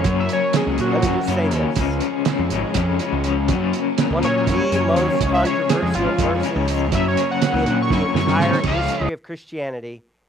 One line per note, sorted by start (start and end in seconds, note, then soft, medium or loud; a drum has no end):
0.00 0.17 C#5 loud
0.00 5.17 C#5 medium
0.04 0.28 F#2 loud
0.04 0.54 F#2 medium
0.04 0.53 C#3 medium
0.04 0.32 F#3 loud
0.04 1.77 F#3 medium
0.04 1.77 A#3 medium
0.04 0.30 A#3 medium
0.04 8.62 C#4 medium
0.04 1.77 A#4 medium
0.04 kick loud
0.04 closed hi-hat medium
0.09 0.29 C#4 loud
0.20 0.30 E5 medium
0.29 0.55 A#3 medium
0.29 0.58 C#4 medium
0.29 closed hi-hat medium
0.33 0.54 F#3 medium
0.33 0.56 C#5 medium
0.53 0.81 C#3 medium
0.53 0.80 F#3 medium
0.53 0.79 A#3 medium
0.53 0.80 G#4 medium
0.53 snare loud
0.53 closed hi-hat medium
0.58 0.78 C#4 medium
0.67 0.78 C#2 medium
0.78 1.02 A#2 medium
0.78 1.03 C#3 medium
0.78 1.04 F#3 medium
0.78 1.05 A#3 medium
0.78 1.07 C#4 medium
0.78 1.28 F#4 loud
0.78 closed hi-hat medium
0.82 1.30 F#2 medium
1.02 1.15 F#2 loud
1.02 1.30 C#3 medium
1.02 1.29 F#3 medium
1.02 kick loud
1.02 closed hi-hat medium
1.07 1.28 A#3 medium
1.07 1.27 C#4 medium
1.27 1.53 F#2 medium
1.27 1.51 C#3 medium
1.27 1.53 F#3 medium
1.27 1.54 A#3 medium
1.27 1.56 C#4 medium
1.27 closed hi-hat medium
1.32 1.78 F#2 medium
1.51 1.64 D#2 medium
1.51 1.76 C#3 medium
1.51 1.77 F#3 medium
1.51 closed hi-hat medium
1.55 1.77 A#3 medium
1.55 1.81 C#4 medium
1.76 2.00 C#2 medium
1.76 2.26 C#3 medium
1.76 3.48 F3 medium
1.76 2.05 F3 medium
1.76 3.48 G#3 medium
1.76 3.48 G#4 medium
1.76 kick loud
1.76 closed hi-hat loud
1.80 2.03 G#3 loud
1.80 2.02 C#4 medium
2.00 2.29 G#3 medium
2.00 2.31 C#4 medium
2.00 closed hi-hat medium
2.06 2.27 F3 medium
2.25 2.54 C#3 medium
2.25 2.53 F3 medium
2.25 snare loud
2.25 closed hi-hat medium
2.30 2.51 G#3 medium
2.30 2.51 C#4 medium
2.39 2.50 F2 medium
2.50 2.63 G#1 medium
2.50 2.75 F3 medium
2.50 2.76 G#3 medium
2.50 2.78 C#4 loud
2.50 closed hi-hat medium
2.55 2.74 C#3 medium
2.74 2.98 F2 loud
2.74 3.02 C#3 medium
2.74 3.01 F3 medium
2.74 3.00 G#3 medium
2.74 kick loud
2.74 closed hi-hat loud
2.79 3.00 C#4 medium
2.99 3.24 C#3 medium
2.99 3.25 F3 medium
2.99 3.26 G#3 medium
2.99 3.28 C#4 medium
2.99 closed hi-hat medium
3.12 3.50 C#2 medium
3.24 3.48 C#3 medium
3.24 3.49 F3 medium
3.24 3.49 G#3 medium
3.24 closed hi-hat medium
3.28 3.53 C#4 medium
3.47 3.72 F#2 loud
3.47 3.99 F#2 medium
3.47 3.97 C#3 medium
3.47 5.18 F#3 medium
3.47 5.19 A#3 medium
3.47 5.19 A#4 medium
3.47 kick loud
3.47 closed hi-hat medium
3.51 3.76 F#3 loud
3.51 3.74 A#3 loud
3.51 3.73 C#4 loud
3.73 3.98 F#3 medium
3.73 3.99 A#3 medium
3.73 4.01 C#4 medium
3.73 closed hi-hat medium
3.98 4.23 C#3 medium
3.98 4.22 F#3 medium
3.98 4.21 A#3 medium
3.98 4.21 C#4 medium
3.98 snare loud
3.98 closed hi-hat medium
4.11 4.22 C#2 loud
4.21 4.72 F#2 medium
4.21 4.45 A#2 medium
4.21 4.45 C#3 medium
4.21 4.47 F#3 medium
4.21 4.47 A#3 medium
4.21 4.50 C#4 loud
4.21 4.35 C#5 loud
4.21 closed hi-hat medium
4.37 5.31 C#5 loud
4.46 4.59 F#2 loud
4.46 4.72 C#3 medium
4.46 4.71 F#3 medium
4.46 4.70 A#3 medium
4.46 4.70 C#4 medium
4.46 kick loud
4.46 snare soft
4.46 closed hi-hat medium
4.70 4.96 F#2 medium
4.70 5.20 F#2 medium
4.70 4.94 C#3 medium
4.70 4.95 F#3 medium
4.70 4.97 A#3 medium
4.70 4.98 C#4 medium
4.70 closed hi-hat medium
4.95 5.08 D#2 medium
4.95 5.19 C#3 medium
4.95 5.20 F#3 medium
4.95 5.20 A#3 medium
4.95 5.23 C#4 medium
4.95 closed hi-hat medium
5.20 5.43 C#2 medium
5.20 5.68 C#3 loud
5.20 5.48 F3 medium
5.20 6.91 F3 medium
5.20 6.91 G#3 medium
5.20 5.46 G#3 loud
5.20 5.45 C#4 loud
5.20 6.91 G#4 medium
5.20 8.61 C#5 loud
5.20 kick loud
5.20 closed hi-hat medium
5.34 5.45 E5 loud
5.45 5.69 F3 medium
5.45 5.71 G#3 medium
5.45 5.72 C#4 medium
5.45 5.69 C#5 loud
5.45 closed hi-hat medium
5.69 5.97 C#3 medium
5.69 5.96 F3 medium
5.69 5.95 G#3 medium
5.69 5.94 C#4 medium
5.69 5.94 G#4 loud
5.69 snare loud
5.69 closed hi-hat loud
5.83 5.94 F2 medium
5.94 6.06 G#1 medium
5.94 6.18 F3 medium
5.94 6.19 G#3 loud
5.94 6.22 C#4 medium
5.94 6.42 F4 loud
5.94 closed hi-hat medium
5.98 6.17 C#3 medium
6.18 6.41 F2 loud
6.18 6.46 C#3 medium
6.18 6.44 F3 medium
6.18 6.44 G#3 medium
6.18 6.43 C#4 medium
6.18 kick loud
6.18 closed hi-hat medium
6.43 6.66 C#3 medium
6.43 6.68 F3 medium
6.43 6.69 G#3 medium
6.43 6.71 C#4 medium
6.43 closed hi-hat medium
6.56 6.92 C#2 medium
6.68 6.91 C#3 medium
6.68 6.91 F3 medium
6.68 6.92 G#3 medium
6.68 6.95 C#4 medium
6.68 closed hi-hat medium
6.92 7.42 F#2 medium
6.92 7.15 F#2 loud
6.92 7.41 C#3 loud
6.92 7.20 F#3 medium
6.92 8.64 F#3 medium
6.92 8.64 A#3 medium
6.92 7.18 A#3 loud
6.92 7.16 C#4 loud
6.92 8.64 A#4 medium
6.92 7.05 E5 loud
6.92 kick loud
6.92 closed hi-hat medium
7.08 7.30 C#5 medium
7.17 7.42 F#3 medium
7.17 7.44 A#3 medium
7.17 7.45 C#4 medium
7.17 closed hi-hat medium
7.31 7.54 F#5 medium
7.42 7.68 C#3 medium
7.42 7.67 F#3 medium
7.42 7.66 A#3 medium
7.42 snare loud
7.42 closed hi-hat medium
7.46 7.65 C#4 medium
7.54 7.65 C#2 loud
7.54 7.79 F#5 medium
7.66 8.17 F#2 medium
7.66 7.89 A#2 medium
7.66 7.90 C#3 medium
7.66 7.91 F#3 loud
7.66 7.92 A#3 medium
7.66 7.93 C#4 loud
7.66 closed hi-hat medium
7.82 8.16 C#6 loud
7.90 8.02 F#2 loud
7.90 8.17 C#3 medium
7.90 8.17 F#3 medium
7.90 8.16 A#3 medium
7.90 8.15 C#4 medium
7.90 kick loud
7.90 snare medium
8.14 8.39 F#2 medium
8.14 8.42 A#3 medium
8.14 8.43 C#4 medium
8.14 snare medium
8.18 8.65 F#2 medium
8.18 8.39 C#3 medium
8.18 8.40 F#3 medium
8.18 8.65 C#6 loud
8.27 snare medium
8.39 8.51 G#2 medium
8.39 8.63 C#3 medium
8.39 8.64 F#3 medium
8.39 8.65 A#3 medium
8.39 snare medium
8.44 8.65 C#4 loud
8.52 snare medium
8.63 8.87 C#2 medium
8.63 9.09 C#3 medium
8.63 9.09 F3 medium
8.63 8.92 F3 medium
8.63 9.09 G#3 medium
8.63 9.09 C#4 medium
8.63 9.09 G#4 medium
8.63 9.09 C#5 medium
8.63 kick loud
8.63 crash medium
8.68 8.90 G#3 medium
8.68 8.90 C#4 medium
8.68 9.09 F5 loud
8.88 9.09 G#3 medium
8.88 9.09 C#4 medium
8.88 closed hi-hat medium
8.93 9.09 F3 medium
9.01 9.09 C#2 medium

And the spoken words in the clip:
let me just say this. One of the most controversial verses in the entire history of Christianity